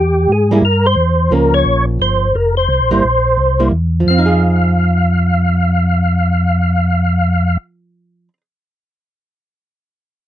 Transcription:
Already playing: tonewheel organ E2 G4
0.29 tonewheel organ G#2 G#4
0.51 hollow-body jazz guitar G3 A#3 E4
0.62 tonewheel organ G2 A#4
0.87 tonewheel organ C5
0.96 tonewheel organ E2
1.31 tonewheel organ C#2 A#4, hollow-body jazz guitar F3 A#3 C#4
1.54 tonewheel organ C#5
1.65 tonewheel organ A#1
2.00 tonewheel organ G1 C5
2.35 tonewheel organ F1 A#4
2.57 tonewheel organ C5
2.69 tonewheel organ C2
2.80 tonewheel organ A#1
2.91 tonewheel organ G1, hollow-body jazz guitar G3 A#3 E4
3.04 tonewheel organ A#1
3.37 tonewheel organ C2
3.59 hollow-body jazz guitar G3 A#3 E4
3.71 tonewheel organ E2
4.00 hollow-body jazz guitar F3
4.07 tonewheel organ F2 F5, hollow-body jazz guitar C4
4.18 hollow-body jazz guitar D#4
4.26 hollow-body jazz guitar G#4

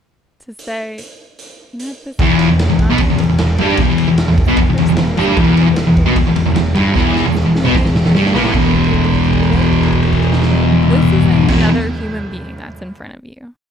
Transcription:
0.59 closed hi-hat
0.98 closed hi-hat
1.39 closed hi-hat
1.79 closed hi-hat
2.19 picked electric bass E1, distorted electric guitar E2 E3, kick, ride
2.39 ride
2.49 picked electric bass E1, distorted electric guitar E2
2.59 snare, ride
2.70 picked electric bass E1, distorted electric guitar E2
2.79 kick, ride
2.90 picked electric bass B1, distorted electric guitar B2 B3
2.98 picked electric bass E1, distorted electric guitar E2, kick, ride
3.10 picked electric bass E1, distorted electric guitar E2
3.18 picked electric bass E1, distorted electric guitar E2, ride
3.29 picked electric bass E1, distorted electric guitar E2
3.38 picked electric bass E1, distorted electric guitar E2, snare, ride
3.58 picked electric bass G1, distorted electric guitar G2 G3, ride
3.77 picked electric bass E1, distorted electric guitar E2 E3, kick, ride
3.98 ride
4.09 picked electric bass E1, distorted electric guitar E2
4.18 snare, ride
4.28 picked electric bass E1, distorted electric guitar E2
4.38 kick, ride
4.48 picked electric bass B1, distorted electric guitar B2 B3
4.57 picked electric bass E1, distorted electric guitar E2, kick, ride
4.69 picked electric bass E1, distorted electric guitar E2
4.78 picked electric bass E1, distorted electric guitar E2, ride
4.89 picked electric bass E1, distorted electric guitar E2
4.97 picked electric bass E1, distorted electric guitar E2, snare, ride
5.17 picked electric bass G1, distorted electric guitar G2 G3, ride
5.37 picked electric bass E1, distorted electric guitar E2 E3, kick, ride
5.57 ride
5.67 picked electric bass E1, distorted electric guitar E2
5.76 snare, ride
5.87 picked electric bass E1, distorted electric guitar E2
5.96 kick, ride
6.06 picked electric bass B1, distorted electric guitar B2 B3
6.16 picked electric bass E1, distorted electric guitar E2, kick, ride
6.27 picked electric bass E1, distorted electric guitar E2
6.36 picked electric bass E1, distorted electric guitar E2, ride
6.46 picked electric bass E1, distorted electric guitar E2
6.55 picked electric bass E1, distorted electric guitar E2, snare, ride
6.75 picked electric bass G1, distorted electric guitar G2 G3, ride
6.94 picked electric bass E1, distorted electric guitar E2 E3, kick, snare
7.16 snare
7.25 picked electric bass E1, distorted electric guitar E2
7.36 snare
7.45 picked electric bass E1, distorted electric guitar E2
7.55 snare
7.65 picked electric bass B1, distorted electric guitar B2 B3
7.75 picked electric bass E1, distorted electric guitar E2, kick, snare
7.85 picked electric bass E1, distorted electric guitar E2, snare
7.95 picked electric bass E1, distorted electric guitar E2, snare
8.05 picked electric bass E1, distorted electric guitar E2, snare
8.14 picked electric bass G1, distorted electric guitar G2 G3, snare
8.26 snare
8.33 picked electric bass B1, distorted electric guitar B2 B3, snare
8.43 picked electric bass A1, distorted electric guitar A2 A3, snare
8.54 picked electric bass E1, distorted electric guitar E2 B2 E3, kick, crash
8.74 kick, crash
8.84 crash
8.93 kick, crash
9.04 crash
9.14 kick, crash
9.24 crash
9.33 kick, crash
9.43 crash
9.53 kick, crash
9.62 crash
9.73 kick, crash
9.83 crash
9.93 kick, crash
10.03 crash
10.13 kick, crash
10.22 crash
10.33 snare
10.42 snare
10.53 high tom
10.63 high tom
10.72 high tom
10.83 mid tom
10.92 mid tom
11.02 mid tom
11.13 mid tom
11.22 mid tom
11.33 floor tom
11.42 floor tom
11.48 picked electric bass E1, distorted electric guitar E2 B2 E3, kick, snare, crash

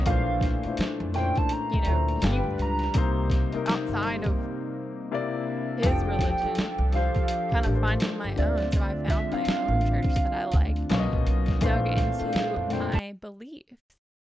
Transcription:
0.06 upright bass A#1, grand piano A#2 E3 A3 D4 C5, analog synth pad A3 D4, analog synth lead F5, kick, closed hi-hat
0.41 kick, snare, closed hi-hat
0.63 grand piano A#2 A3 D4 E4, muted upright bass stroke, closed hi-hat
0.68 grand piano C5
0.77 muted upright bass stroke, snare, closed hi-hat
1.00 upright bass F2
1.14 grand piano A#2 A3 C#4 E4 C5, analog synth lead G5, snare, closed hi-hat
1.22 grand piano D4
1.36 analog synth lead A5, kick, closed hi-hat
1.49 analog synth lead A#5, closed hi-hat
1.74 kick
1.85 upright bass D2, grand piano A#2 A3, closed hi-hat
1.89 grand piano D4 E4 C5
2.08 closed hi-hat
2.22 upright bass G1, grand piano G3 D4 F4 A4, analog synth pad G3 D4 F4 B4, analog synth lead G5, snare, closed hi-hat
2.32 grand piano B4
2.44 upright bass D2
2.58 upright bass C#2, analog synth lead A#5, closed hi-hat
2.79 snare, closed hi-hat
2.94 upright bass C2, grand piano C3 A#3 D#4 C5, analog synth pad C3 G3 A#3 D#4, kick, closed hi-hat
3.30 kick, snare, closed hi-hat
3.52 grand piano C3 A#3 D#4, muted upright bass stroke, closed hi-hat
3.57 grand piano A#4
3.66 muted upright bass stroke, snare, closed hi-hat
3.89 upright bass G1
4.03 snare, closed hi-hat
4.24 kick, closed hi-hat
5.11 grand piano C3 A#3 E4 D5, analog synth pad D4 E4
5.82 upright bass F1, grand piano F3 D4 G4 A4, analog synth pad F3 G4 A4, kick, closed hi-hat
5.87 analog synth lead G5
6.19 kick, snare, closed hi-hat
6.41 grand piano F3 D4 G4 A4, muted upright bass stroke, closed hi-hat
6.55 muted upright bass stroke, snare, closed hi-hat
6.78 upright bass C2
6.92 grand piano F3 D4 G4 C5, analog synth lead F5, snare, closed hi-hat
7.15 kick, closed hi-hat
7.28 closed hi-hat
7.52 kick
7.63 upright bass A1, grand piano F3 D4 G4, closed hi-hat
7.69 grand piano A#4
7.75 grand piano C5
7.88 closed hi-hat
8.00 snare, closed hi-hat
8.24 upright bass G1
8.36 upright bass D2, grand piano D3 C4 F4 E5, analog synth pad D3 C4 D4 F4, analog synth lead D5, closed hi-hat
8.58 snare, closed hi-hat
8.72 kick, closed hi-hat
9.08 analog synth lead E5, kick, snare, closed hi-hat
9.31 grand piano D3 C4 E4 F5, analog synth lead F5, muted upright bass stroke, closed hi-hat
9.40 grand piano F4
9.45 muted upright bass stroke, snare, closed hi-hat
9.68 upright bass A1
9.81 closed hi-hat
10.03 kick, closed hi-hat
10.16 kick, closed hi-hat
10.52 upright bass D2, kick, closed hi-hat
10.76 closed hi-hat
10.89 upright bass B1, analog synth pad B2 D#4, grand piano B2 A#3 C#4 F4, snare, closed hi-hat
10.94 grand piano C#5
10.99 grand piano D#5
11.13 upright bass A#1, kick
11.26 upright bass B1, closed hi-hat
11.46 kick, snare, closed hi-hat
11.61 upright bass A#1, grand piano A#2 E3 A3 D4 C5, analog synth pad C4 D4, analog synth lead F5, kick, closed hi-hat
11.96 kick, snare, closed hi-hat
12.19 grand piano A#2 E3 D4 A4 A#4, muted upright bass stroke, closed hi-hat
12.33 muted upright bass stroke, snare, closed hi-hat
12.56 upright bass F2
12.69 grand piano A#2 A3 D4 E4 C5, analog synth lead G5, snare, closed hi-hat
12.92 analog synth lead A5, kick, closed hi-hat

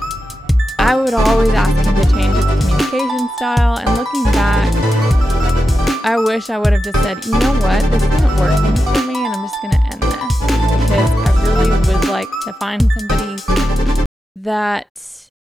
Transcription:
Already playing: impact
0.02 synth bell E6
0.11 closed hi-hat
0.30 closed hi-hat
0.49 kick, closed hi-hat
0.59 synth bell A6
0.69 closed hi-hat
0.79 detuned saw bass D1, supersaw synth D4 G4 A4 C5 G5, synth pluck G5, synth bell E6
0.88 closed hi-hat
1.07 open hi-hat
1.17 detuned saw bass D1, supersaw synth D4 G4 A4 C5 A5, synth pluck A5, synth bell D6
1.26 synth bell D6, snare, closed hi-hat
1.45 closed hi-hat
1.56 snare
1.65 closed hi-hat
1.84 closed hi-hat
2.03 detuned saw bass G1, supersaw synth D4 F#4 G4 B4 F#5, synth pluck F#5, kick, closed hi-hat
2.13 synth bell E6
2.22 closed hi-hat
2.33 detuned saw bass G1, supersaw synth D4 F#4 G4 B4 E5, synth pluck E5, synth bell E6
2.42 synth bell E6, closed hi-hat
2.61 kick, open hi-hat
2.71 detuned saw bass G1, supersaw synth D4 F#4 G4 B4 F#5, synth pluck F#5, synth bell D6
2.80 synth bell D6, snare, closed hi-hat
2.99 synth bell B5, closed hi-hat
3.10 synth bell A5
3.19 closed hi-hat
3.38 synth bell A5, closed hi-hat
3.57 kick, closed hi-hat
3.76 closed hi-hat
3.86 detuned saw bass A1, supersaw synth D4 A4 B4 C5 G5, synth pluck G5, synth bell D6
3.95 closed hi-hat
4.06 synth bell B5
4.15 open hi-hat
4.25 detuned saw bass A1, supersaw synth D4 A4 B4 C5 A5, synth pluck A5
4.34 synth bell A5, snare, closed hi-hat
4.44 synth bell A5
4.53 synth bell A5, closed hi-hat
4.63 snare
4.72 closed hi-hat
4.83 detuned saw bass A2, supersaw synth D4 A4 B4 C5 B5, synth pluck B5
4.92 closed hi-hat
5.02 synth bell D6
5.11 detuned saw bass E1, supersaw synth E4 G4 B4 D5 G5, synth pluck G5, kick, closed hi-hat
5.21 synth bell E6
5.30 closed hi-hat
5.40 detuned saw bass E1, supersaw synth E4 G4 B4 D5 F#5, synth pluck F#5, synth bell E6
5.49 synth bell E6, closed hi-hat
5.69 kick, open hi-hat
5.79 detuned saw bass E1, supersaw synth E4 G4 B4 D5 G5, synth pluck G5, synth bell D6
5.88 synth bell D6, snare, closed hi-hat
6.07 closed hi-hat
6.17 synth bell E6
6.26 closed hi-hat
6.45 closed hi-hat
6.65 kick, closed hi-hat
6.75 synth bell A6
6.84 closed hi-hat
6.94 detuned saw bass D1, supersaw synth D4 G4 A4 C5 G5, synth pluck G5, synth bell E6
7.03 closed hi-hat
7.22 open hi-hat
7.33 detuned saw bass D1, supersaw synth D4 G4 A4 C5 A5, synth pluck A5, synth bell D6
7.42 synth bell D6, snare, closed hi-hat
7.61 closed hi-hat
7.71 snare
7.80 closed hi-hat
7.99 closed hi-hat
8.18 detuned saw bass G1, supersaw synth D4 F#4 G4 B4 F#5, synth pluck F#5, kick, closed hi-hat
8.29 synth bell E6
8.38 closed hi-hat
8.48 detuned saw bass G1, supersaw synth D4 F#4 G4 B4 E5, synth pluck E5, synth bell E6
8.57 synth bell E6, closed hi-hat
8.76 kick, open hi-hat
8.86 detuned saw bass G1, supersaw synth D4 F#4 G4 B4 F#5, synth pluck F#5, synth bell D6
8.95 synth bell D6, snare, closed hi-hat
9.15 synth bell B5, closed hi-hat
9.25 synth bell A5
9.34 closed hi-hat
9.53 synth bell A5, closed hi-hat
9.72 kick, closed hi-hat
9.92 closed hi-hat
10.02 detuned saw bass A1, supersaw synth D4 A4 B4 C5 G5, synth pluck G5, synth bell D6
10.11 closed hi-hat
10.21 synth bell B5
10.30 kick, open hi-hat
10.40 detuned saw bass A1, supersaw synth D4 A4 B4 C5 A5, synth pluck A5
10.49 synth bell A5, snare, closed hi-hat, swell
10.60 synth bell A5
10.68 synth bell A5, closed hi-hat
10.79 snare
10.88 closed hi-hat
10.98 detuned saw bass A2, supersaw synth D4 A4 B4 C5 B5, synth pluck B5
11.07 kick, closed hi-hat
11.17 synth bell D6
11.26 detuned saw bass E1, supersaw synth E4 G4 B4 D5 G5, synth pluck G5, kick, closed hi-hat, crash
11.36 synth bell E6
11.45 closed hi-hat
11.56 detuned saw bass E1, supersaw synth E4 G4 B4 D5 F#5, synth pluck F#5, synth bell E6
11.65 synth bell E6, closed hi-hat
11.84 kick, open hi-hat
11.94 detuned saw bass E1, supersaw synth E4 G4 B4 D5 G5, synth pluck G5, synth bell D6
12.03 synth bell D6, snare, closed hi-hat
12.22 closed hi-hat
12.32 synth bell E6
12.42 closed hi-hat
12.61 closed hi-hat
12.80 kick, closed hi-hat
12.90 synth bell A6
12.99 closed hi-hat
13.09 detuned saw bass D1, supersaw synth D4 G4 A4 C5 G5, synth pluck G5, synth bell E6
13.19 closed hi-hat
13.38 open hi-hat
13.48 detuned saw bass D1, supersaw synth D4 G4 A4 C5 A5, synth pluck A5, synth bell D6
13.57 synth bell D6, snare, closed hi-hat
13.76 closed hi-hat
13.86 snare
13.95 closed hi-hat

